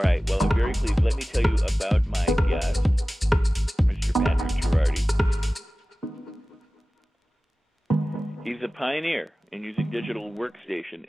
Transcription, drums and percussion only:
0, 0, Header, 1, 2, 480
1, 0, Start_track
1, 0, Key_signature, 5, "minor"
1, 0, Tempo, 468750
1, 39, Time_signature, 4, 2, 24, 8
1, 11061, End_track
2, 0, Start_track
2, 0, Title_t, "Drums"
2, 38, Note_on_c, 9, 36, 118
2, 140, Note_off_c, 9, 36, 0
2, 280, Note_on_c, 9, 46, 77
2, 382, Note_off_c, 9, 46, 0
2, 411, Note_on_c, 9, 82, 47
2, 513, Note_off_c, 9, 82, 0
2, 518, Note_on_c, 9, 36, 112
2, 518, Note_on_c, 9, 37, 76
2, 620, Note_off_c, 9, 36, 0
2, 621, Note_off_c, 9, 37, 0
2, 758, Note_on_c, 9, 46, 63
2, 861, Note_off_c, 9, 46, 0
2, 891, Note_on_c, 9, 82, 47
2, 994, Note_off_c, 9, 82, 0
2, 998, Note_on_c, 9, 36, 114
2, 1100, Note_off_c, 9, 36, 0
2, 1131, Note_on_c, 9, 82, 37
2, 1234, Note_off_c, 9, 82, 0
2, 1239, Note_on_c, 9, 46, 84
2, 1342, Note_off_c, 9, 46, 0
2, 1371, Note_on_c, 9, 82, 49
2, 1474, Note_off_c, 9, 82, 0
2, 1478, Note_on_c, 9, 36, 108
2, 1480, Note_on_c, 9, 37, 80
2, 1580, Note_off_c, 9, 36, 0
2, 1582, Note_off_c, 9, 37, 0
2, 1611, Note_on_c, 9, 82, 39
2, 1714, Note_off_c, 9, 82, 0
2, 1719, Note_on_c, 9, 46, 71
2, 1821, Note_off_c, 9, 46, 0
2, 1851, Note_on_c, 9, 82, 44
2, 1953, Note_off_c, 9, 82, 0
2, 1957, Note_on_c, 9, 36, 113
2, 2060, Note_off_c, 9, 36, 0
2, 2199, Note_on_c, 9, 46, 79
2, 2301, Note_off_c, 9, 46, 0
2, 2331, Note_on_c, 9, 82, 49
2, 2433, Note_off_c, 9, 82, 0
2, 2438, Note_on_c, 9, 36, 112
2, 2438, Note_on_c, 9, 37, 78
2, 2540, Note_off_c, 9, 36, 0
2, 2540, Note_off_c, 9, 37, 0
2, 2678, Note_on_c, 9, 46, 61
2, 2780, Note_off_c, 9, 46, 0
2, 2810, Note_on_c, 9, 82, 49
2, 2913, Note_off_c, 9, 82, 0
2, 2918, Note_on_c, 9, 36, 113
2, 3020, Note_off_c, 9, 36, 0
2, 3050, Note_on_c, 9, 82, 37
2, 3152, Note_off_c, 9, 82, 0
2, 3158, Note_on_c, 9, 46, 79
2, 3260, Note_off_c, 9, 46, 0
2, 3290, Note_on_c, 9, 82, 48
2, 3392, Note_off_c, 9, 82, 0
2, 3398, Note_on_c, 9, 36, 111
2, 3398, Note_on_c, 9, 37, 85
2, 3500, Note_off_c, 9, 37, 0
2, 3501, Note_off_c, 9, 36, 0
2, 3531, Note_on_c, 9, 82, 37
2, 3633, Note_off_c, 9, 82, 0
2, 3639, Note_on_c, 9, 46, 69
2, 3741, Note_off_c, 9, 46, 0
2, 3770, Note_on_c, 9, 82, 46
2, 3873, Note_off_c, 9, 82, 0
2, 3878, Note_on_c, 9, 36, 118
2, 3981, Note_off_c, 9, 36, 0
2, 4119, Note_on_c, 9, 46, 81
2, 4221, Note_off_c, 9, 46, 0
2, 4251, Note_on_c, 9, 82, 48
2, 4354, Note_off_c, 9, 82, 0
2, 4358, Note_on_c, 9, 36, 112
2, 4359, Note_on_c, 9, 37, 84
2, 4461, Note_off_c, 9, 36, 0
2, 4461, Note_off_c, 9, 37, 0
2, 4491, Note_on_c, 9, 82, 27
2, 4593, Note_off_c, 9, 82, 0
2, 4599, Note_on_c, 9, 46, 66
2, 4702, Note_off_c, 9, 46, 0
2, 4732, Note_on_c, 9, 46, 32
2, 4732, Note_on_c, 9, 82, 50
2, 4834, Note_off_c, 9, 46, 0
2, 4834, Note_off_c, 9, 82, 0
2, 4838, Note_on_c, 9, 36, 116
2, 4941, Note_off_c, 9, 36, 0
2, 4972, Note_on_c, 9, 82, 38
2, 5074, Note_off_c, 9, 82, 0
2, 5080, Note_on_c, 9, 46, 79
2, 5183, Note_off_c, 9, 46, 0
2, 5212, Note_on_c, 9, 37, 38
2, 5212, Note_on_c, 9, 82, 50
2, 5315, Note_off_c, 9, 37, 0
2, 5315, Note_off_c, 9, 82, 0
2, 5318, Note_on_c, 9, 36, 112
2, 5320, Note_on_c, 9, 37, 83
2, 5420, Note_off_c, 9, 36, 0
2, 5422, Note_off_c, 9, 37, 0
2, 5451, Note_on_c, 9, 82, 40
2, 5553, Note_off_c, 9, 82, 0
2, 5559, Note_on_c, 9, 46, 68
2, 5662, Note_off_c, 9, 46, 0
2, 5691, Note_on_c, 9, 82, 47
2, 5793, Note_off_c, 9, 82, 0
2, 11061, End_track
0, 0, End_of_file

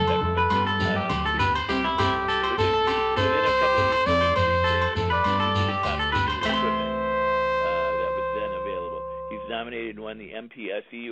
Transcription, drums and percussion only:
0, 0, Header, 1, 3, 480
1, 0, Start_track
1, 0, Key_signature, 0, "major"
1, 0, Tempo, 592300
1, 1367, Time_signature, 4, 2, 24, 8
1, 8967, End_track
2, 0, Start_track
2, 0, Title_t, "Shekere"
2, 405, Note_on_c, 9, 82, 68
2, 486, Note_off_c, 9, 82, 0
2, 648, Note_on_c, 9, 82, 87
2, 729, Note_off_c, 9, 82, 0
2, 893, Note_on_c, 9, 82, 74
2, 974, Note_off_c, 9, 82, 0
2, 1129, Note_on_c, 9, 82, 87
2, 1210, Note_off_c, 9, 82, 0
2, 1261, Note_on_c, 9, 82, 28
2, 1342, Note_off_c, 9, 82, 0
2, 1370, Note_on_c, 9, 82, 74
2, 1451, Note_off_c, 9, 82, 0
2, 1614, Note_on_c, 9, 82, 91
2, 1695, Note_off_c, 9, 82, 0
2, 1852, Note_on_c, 9, 82, 69
2, 1933, Note_off_c, 9, 82, 0
2, 2097, Note_on_c, 9, 82, 86
2, 2178, Note_off_c, 9, 82, 0
2, 2334, Note_on_c, 9, 82, 66
2, 2415, Note_off_c, 9, 82, 0
2, 2569, Note_on_c, 9, 82, 88
2, 2650, Note_off_c, 9, 82, 0
2, 2812, Note_on_c, 9, 82, 61
2, 2893, Note_off_c, 9, 82, 0
2, 3054, Note_on_c, 9, 82, 80
2, 3136, Note_off_c, 9, 82, 0
2, 3183, Note_on_c, 9, 82, 23
2, 3264, Note_off_c, 9, 82, 0
2, 3292, Note_on_c, 9, 82, 63
2, 3373, Note_off_c, 9, 82, 0
2, 3536, Note_on_c, 9, 82, 82
2, 3617, Note_off_c, 9, 82, 0
2, 3667, Note_on_c, 9, 82, 25
2, 3748, Note_off_c, 9, 82, 0
2, 3780, Note_on_c, 9, 82, 65
2, 3861, Note_off_c, 9, 82, 0
2, 4020, Note_on_c, 9, 82, 80
2, 4101, Note_off_c, 9, 82, 0
2, 4154, Note_on_c, 9, 82, 23
2, 4235, Note_off_c, 9, 82, 0
2, 4264, Note_on_c, 9, 82, 68
2, 4345, Note_off_c, 9, 82, 0
2, 4498, Note_on_c, 9, 82, 82
2, 4579, Note_off_c, 9, 82, 0
2, 4632, Note_on_c, 9, 82, 22
2, 4713, Note_off_c, 9, 82, 0
2, 4742, Note_on_c, 9, 82, 65
2, 4823, Note_off_c, 9, 82, 0
2, 4984, Note_on_c, 9, 82, 82
2, 5065, Note_off_c, 9, 82, 0
2, 5118, Note_on_c, 9, 82, 25
2, 5199, Note_off_c, 9, 82, 0
2, 5219, Note_on_c, 9, 82, 68
2, 5301, Note_off_c, 9, 82, 0
2, 8967, End_track
3, 0, Start_track
3, 0, Title_t, "Drums"
3, 59, Note_on_c, 9, 68, 54
3, 141, Note_off_c, 9, 68, 0
3, 173, Note_on_c, 9, 63, 66
3, 254, Note_off_c, 9, 63, 0
3, 407, Note_on_c, 9, 68, 59
3, 410, Note_on_c, 9, 62, 27
3, 488, Note_off_c, 9, 68, 0
3, 491, Note_off_c, 9, 62, 0
3, 652, Note_on_c, 9, 62, 26
3, 652, Note_on_c, 9, 63, 60
3, 733, Note_off_c, 9, 62, 0
3, 733, Note_off_c, 9, 63, 0
3, 887, Note_on_c, 9, 68, 56
3, 891, Note_on_c, 9, 63, 64
3, 968, Note_off_c, 9, 68, 0
3, 972, Note_off_c, 9, 63, 0
3, 1259, Note_on_c, 9, 68, 62
3, 1340, Note_off_c, 9, 68, 0
3, 1606, Note_on_c, 9, 68, 56
3, 1687, Note_off_c, 9, 68, 0
3, 1976, Note_on_c, 9, 68, 52
3, 2057, Note_off_c, 9, 68, 0
3, 2327, Note_on_c, 9, 68, 57
3, 2408, Note_off_c, 9, 68, 0
3, 2806, Note_on_c, 9, 68, 53
3, 2887, Note_off_c, 9, 68, 0
3, 3178, Note_on_c, 9, 68, 60
3, 3260, Note_off_c, 9, 68, 0
3, 3530, Note_on_c, 9, 68, 58
3, 3611, Note_off_c, 9, 68, 0
3, 3902, Note_on_c, 9, 68, 53
3, 3983, Note_off_c, 9, 68, 0
3, 4248, Note_on_c, 9, 68, 59
3, 4329, Note_off_c, 9, 68, 0
3, 4727, Note_on_c, 9, 68, 51
3, 4808, Note_off_c, 9, 68, 0
3, 5103, Note_on_c, 9, 68, 54
3, 5185, Note_off_c, 9, 68, 0
3, 5211, Note_on_c, 9, 68, 87
3, 5292, Note_off_c, 9, 68, 0
3, 8967, End_track
0, 0, End_of_file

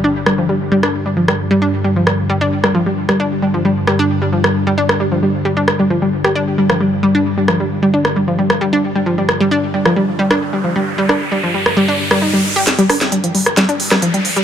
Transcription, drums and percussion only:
0, 0, Header, 1, 2, 480
1, 0, Start_track
1, 0, Tempo, 451128
1, 41, Time_signature, 4, 2, 24, 8
1, 15354, End_track
2, 0, Start_track
2, 0, Title_t, "Drums"
2, 281, Note_on_c, 9, 37, 81
2, 387, Note_off_c, 9, 37, 0
2, 885, Note_on_c, 9, 37, 82
2, 991, Note_off_c, 9, 37, 0
2, 1365, Note_on_c, 9, 37, 88
2, 1472, Note_off_c, 9, 37, 0
2, 2200, Note_on_c, 9, 37, 84
2, 2307, Note_off_c, 9, 37, 0
2, 2805, Note_on_c, 9, 37, 78
2, 2912, Note_off_c, 9, 37, 0
2, 3286, Note_on_c, 9, 37, 85
2, 3392, Note_off_c, 9, 37, 0
2, 4122, Note_on_c, 9, 37, 87
2, 4228, Note_off_c, 9, 37, 0
2, 4725, Note_on_c, 9, 37, 84
2, 4832, Note_off_c, 9, 37, 0
2, 5205, Note_on_c, 9, 37, 91
2, 5312, Note_off_c, 9, 37, 0
2, 6041, Note_on_c, 9, 37, 86
2, 6147, Note_off_c, 9, 37, 0
2, 6644, Note_on_c, 9, 37, 87
2, 6751, Note_off_c, 9, 37, 0
2, 7124, Note_on_c, 9, 37, 90
2, 7231, Note_off_c, 9, 37, 0
2, 7960, Note_on_c, 9, 37, 93
2, 8066, Note_off_c, 9, 37, 0
2, 8563, Note_on_c, 9, 37, 88
2, 8670, Note_off_c, 9, 37, 0
2, 9043, Note_on_c, 9, 37, 88
2, 9150, Note_off_c, 9, 37, 0
2, 9881, Note_on_c, 9, 37, 90
2, 9988, Note_off_c, 9, 37, 0
2, 10486, Note_on_c, 9, 37, 83
2, 10592, Note_off_c, 9, 37, 0
2, 10966, Note_on_c, 9, 37, 96
2, 11072, Note_off_c, 9, 37, 0
2, 11802, Note_on_c, 9, 37, 87
2, 11909, Note_off_c, 9, 37, 0
2, 12406, Note_on_c, 9, 37, 80
2, 12513, Note_off_c, 9, 37, 0
2, 12884, Note_on_c, 9, 37, 91
2, 12991, Note_off_c, 9, 37, 0
2, 13480, Note_on_c, 9, 38, 47
2, 13480, Note_on_c, 9, 42, 89
2, 13587, Note_off_c, 9, 38, 0
2, 13587, Note_off_c, 9, 42, 0
2, 13604, Note_on_c, 9, 42, 53
2, 13711, Note_off_c, 9, 42, 0
2, 13720, Note_on_c, 9, 37, 87
2, 13720, Note_on_c, 9, 46, 107
2, 13827, Note_off_c, 9, 37, 0
2, 13827, Note_off_c, 9, 46, 0
2, 13845, Note_on_c, 9, 38, 42
2, 13845, Note_on_c, 9, 42, 52
2, 13951, Note_off_c, 9, 38, 0
2, 13951, Note_off_c, 9, 42, 0
2, 13961, Note_on_c, 9, 42, 86
2, 14067, Note_off_c, 9, 42, 0
2, 14085, Note_on_c, 9, 42, 55
2, 14191, Note_off_c, 9, 42, 0
2, 14201, Note_on_c, 9, 46, 102
2, 14307, Note_off_c, 9, 46, 0
2, 14325, Note_on_c, 9, 37, 83
2, 14325, Note_on_c, 9, 42, 58
2, 14431, Note_off_c, 9, 37, 0
2, 14431, Note_off_c, 9, 42, 0
2, 14441, Note_on_c, 9, 38, 54
2, 14441, Note_on_c, 9, 42, 99
2, 14548, Note_off_c, 9, 38, 0
2, 14548, Note_off_c, 9, 42, 0
2, 14565, Note_on_c, 9, 42, 52
2, 14671, Note_off_c, 9, 42, 0
2, 14680, Note_on_c, 9, 46, 103
2, 14787, Note_off_c, 9, 46, 0
2, 14804, Note_on_c, 9, 37, 84
2, 14804, Note_on_c, 9, 38, 48
2, 14804, Note_on_c, 9, 42, 53
2, 14911, Note_off_c, 9, 37, 0
2, 14911, Note_off_c, 9, 38, 0
2, 14911, Note_off_c, 9, 42, 0
2, 14920, Note_on_c, 9, 42, 96
2, 15027, Note_off_c, 9, 42, 0
2, 15045, Note_on_c, 9, 42, 53
2, 15151, Note_off_c, 9, 42, 0
2, 15160, Note_on_c, 9, 46, 102
2, 15267, Note_off_c, 9, 46, 0
2, 15285, Note_on_c, 9, 42, 57
2, 15354, Note_off_c, 9, 42, 0
2, 15354, End_track
0, 0, End_of_file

